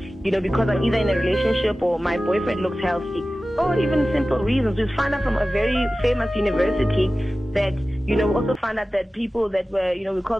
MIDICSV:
0, 0, Header, 1, 5, 480
1, 0, Start_track
1, 0, Key_signature, -4, "minor"
1, 0, Tempo, 786370
1, 1251, Time_signature, 4, 2, 24, 8
1, 5221, End_track
2, 0, Start_track
2, 0, Title_t, "Clarinet"
2, 0, Program_c, 0, 71
2, 447, Note_on_c, 0, 67, 66
2, 563, Note_on_c, 0, 70, 77
2, 572, Note_off_c, 0, 67, 0
2, 690, Note_on_c, 0, 73, 85
2, 699, Note_off_c, 0, 70, 0
2, 771, Note_off_c, 0, 73, 0
2, 810, Note_on_c, 0, 72, 81
2, 990, Note_off_c, 0, 72, 0
2, 1322, Note_on_c, 0, 68, 69
2, 1618, Note_on_c, 0, 67, 66
2, 1627, Note_off_c, 0, 68, 0
2, 2090, Note_on_c, 0, 70, 72
2, 2099, Note_off_c, 0, 67, 0
2, 2243, Note_on_c, 0, 72, 77
2, 2252, Note_off_c, 0, 70, 0
2, 2708, Note_off_c, 0, 72, 0
2, 3042, Note_on_c, 0, 73, 71
2, 3483, Note_off_c, 0, 73, 0
2, 3509, Note_on_c, 0, 77, 77
2, 3658, Note_on_c, 0, 75, 73
2, 3667, Note_off_c, 0, 77, 0
2, 4454, Note_off_c, 0, 75, 0
2, 5221, End_track
3, 0, Start_track
3, 0, Title_t, "Grand piano"
3, 0, Program_c, 1, 0
3, 0, Control_c, 1, 64, 127
3, 0, Note_on_c, 1, 56, 43
3, 0, Note_on_c, 1, 60, 40
3, 0, Note_on_c, 1, 63, 41
3, 0, Note_on_c, 1, 65, 42
3, 0, Note_on_c, 1, 72, 49
3, 282, Note_off_c, 1, 60, 0
3, 288, Note_off_c, 1, 56, 0
3, 289, Note_off_c, 1, 63, 0
3, 290, Note_on_c, 1, 58, 47
3, 291, Note_off_c, 1, 65, 0
3, 291, Note_on_c, 1, 60, 46
3, 292, Note_off_c, 1, 72, 0
3, 297, Control_c, 1, 64, 0
3, 298, Note_on_c, 1, 64, 46
3, 302, Note_on_c, 1, 72, 53
3, 303, Note_on_c, 1, 67, 46
3, 411, Control_c, 1, 64, 127
3, 1252, Note_off_c, 1, 58, 0
3, 1252, Note_off_c, 1, 60, 0
3, 1255, Note_off_c, 1, 64, 0
3, 1255, Note_off_c, 1, 72, 0
3, 1257, Note_on_c, 1, 56, 44
3, 1258, Note_off_c, 1, 67, 0
3, 1258, Control_c, 1, 64, 0
3, 1258, Note_on_c, 1, 63, 40
3, 1259, Note_on_c, 1, 65, 39
3, 1263, Note_on_c, 1, 79, 39
3, 1264, Note_on_c, 1, 72, 45
3, 1372, Control_c, 1, 64, 127
3, 1541, Note_off_c, 1, 56, 0
3, 1542, Note_off_c, 1, 63, 0
3, 1542, Note_off_c, 1, 65, 0
3, 1544, Note_off_c, 1, 72, 0
3, 1544, Note_off_c, 1, 79, 0
3, 2211, Note_on_c, 1, 67, 47
3, 2213, Note_on_c, 1, 56, 52
3, 2215, Note_on_c, 1, 65, 48
3, 2216, Note_on_c, 1, 63, 45
3, 2216, Note_on_c, 1, 72, 59
3, 2499, Note_off_c, 1, 67, 0
3, 2500, Note_off_c, 1, 56, 0
3, 2500, Note_off_c, 1, 65, 0
3, 2501, Note_off_c, 1, 63, 0
3, 2501, Note_off_c, 1, 72, 0
3, 3180, Control_c, 1, 64, 0
3, 3286, Control_c, 1, 64, 127
3, 3979, Note_on_c, 1, 66, 48
3, 3981, Note_on_c, 1, 63, 49
3, 3983, Note_on_c, 1, 60, 48
3, 3984, Note_on_c, 1, 68, 51
3, 3985, Note_on_c, 1, 69, 54
3, 4140, Control_c, 1, 64, 0
3, 4254, Control_c, 1, 64, 127
3, 4584, Note_off_c, 1, 66, 0
3, 4585, Note_off_c, 1, 63, 0
3, 4586, Note_off_c, 1, 60, 0
3, 4586, Note_off_c, 1, 68, 0
3, 4587, Note_off_c, 1, 69, 0
3, 4940, Note_on_c, 1, 61, 51
3, 4941, Note_on_c, 1, 63, 52
3, 4942, Note_on_c, 1, 56, 59
3, 4946, Note_on_c, 1, 65, 55
3, 4949, Note_on_c, 1, 70, 65
3, 5099, Control_c, 1, 64, 0
3, 5212, Control_c, 1, 64, 127
3, 5221, Note_off_c, 1, 56, 0
3, 5221, Note_off_c, 1, 61, 0
3, 5221, Note_off_c, 1, 63, 0
3, 5221, Note_off_c, 1, 65, 0
3, 5221, Note_off_c, 1, 70, 0
3, 5221, End_track
4, 0, Start_track
4, 0, Title_t, "Upright bass"
4, 0, Program_c, 2, 32
4, 0, Note_on_c, 2, 41, 51
4, 119, Note_off_c, 2, 41, 0
4, 124, Note_on_c, 2, 43, 59
4, 275, Note_off_c, 2, 43, 0
4, 290, Note_on_c, 2, 36, 74
4, 1066, Note_off_c, 2, 36, 0
4, 1250, Note_on_c, 2, 41, 60
4, 1716, Note_off_c, 2, 41, 0
4, 1734, Note_on_c, 2, 39, 69
4, 2199, Note_off_c, 2, 39, 0
4, 2213, Note_on_c, 2, 36, 67
4, 2679, Note_off_c, 2, 36, 0
4, 2698, Note_on_c, 2, 32, 70
4, 3162, Note_off_c, 2, 32, 0
4, 3175, Note_on_c, 2, 30, 60
4, 3640, Note_off_c, 2, 30, 0
4, 3656, Note_on_c, 2, 31, 70
4, 4120, Note_off_c, 2, 31, 0
4, 4133, Note_on_c, 2, 32, 69
4, 4598, Note_off_c, 2, 32, 0
4, 4610, Note_on_c, 2, 36, 76
4, 5076, Note_off_c, 2, 36, 0
4, 5098, Note_on_c, 2, 37, 69
4, 5221, Note_off_c, 2, 37, 0
4, 5221, End_track
5, 0, Start_track
5, 0, Title_t, "Muted upright bass strokes"
5, 1089, Note_on_c, 9, 29, 32
5, 1150, Note_off_c, 9, 29, 0
5, 5221, End_track
0, 0, End_of_file